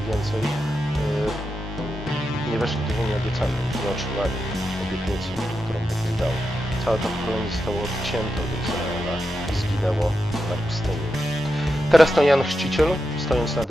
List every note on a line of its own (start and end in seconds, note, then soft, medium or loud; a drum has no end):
0.00 0.39 G#1 medium
0.00 0.41 G#2 loud
0.13 kick medium
0.13 open hi-hat medium
0.41 1.20 D2 medium
0.41 1.24 D3 loud
0.41 snare loud
0.41 open hi-hat medium
0.95 kick medium
0.95 open hi-hat medium
1.24 2.03 G#1 medium
1.24 2.06 G#2 loud
1.24 snare medium
1.78 high tom medium
2.06 2.85 D2 medium
2.06 2.89 D3 loud
2.06 mid tom medium
2.34 mid tom medium
2.61 floor tom loud
2.75 floor tom medium
2.89 3.68 B0 medium
2.89 3.71 B1 loud
2.89 kick loud
2.89 open hi-hat medium
3.43 kick medium
3.43 open hi-hat medium
3.71 4.50 C1 medium
3.71 4.53 C2 loud
3.71 snare loud
3.71 open hi-hat medium
4.25 kick medium
4.25 open hi-hat medium
4.54 5.33 F#1 loud
4.54 5.35 F#2 loud
4.54 open hi-hat medium
5.07 kick medium
5.07 open hi-hat medium
5.36 6.14 A1 medium
5.36 6.18 A2 loud
5.36 snare loud
5.36 open hi-hat medium
5.89 open hi-hat medium
6.18 6.98 B0 medium
6.18 7.01 B1 loud
6.18 kick loud
6.18 open hi-hat medium
6.72 kick medium
6.72 open hi-hat medium
7.01 7.80 F1 medium
7.01 7.82 F2 loud
7.01 snare loud
7.01 open hi-hat medium
7.55 kick medium
7.55 open hi-hat medium
7.83 8.62 B0 loud
7.83 8.65 B1 loud
7.83 open hi-hat medium
8.37 kick medium
8.37 open hi-hat medium
8.65 9.44 F1 medium
8.65 9.47 F2 loud
8.65 snare loud
8.65 open hi-hat medium
9.19 open hi-hat medium
9.48 10.27 G#1 medium
9.48 10.30 G#2 loud
9.48 kick loud
9.48 open hi-hat medium
10.02 kick medium
10.02 open hi-hat medium
10.31 11.10 A1 medium
10.31 11.13 A2 loud
10.31 snare loud
10.31 open hi-hat medium
10.84 kick medium
10.84 open hi-hat medium
11.13 11.92 D2 loud
11.13 11.95 D3 loud
11.13 open hi-hat medium
11.67 kick medium
11.67 open hi-hat medium
11.95 12.75 F#2 medium
11.95 12.77 F#3 loud
11.95 snare loud
11.95 open hi-hat medium
12.50 open hi-hat medium
12.78 13.57 D2 medium
12.78 13.60 D3 loud
12.78 kick loud
12.78 open hi-hat medium
13.32 kick medium
13.32 open hi-hat medium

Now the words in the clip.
więcej, e, nie weszli do ziemi obiecanej, nie otrzymali obietnicy, którą Bóg im dał. Całe to pokolenie zostało odcięte od Izraela i zginęło na pustyni. Teraz to Jan Chrzciciel, stojąc nad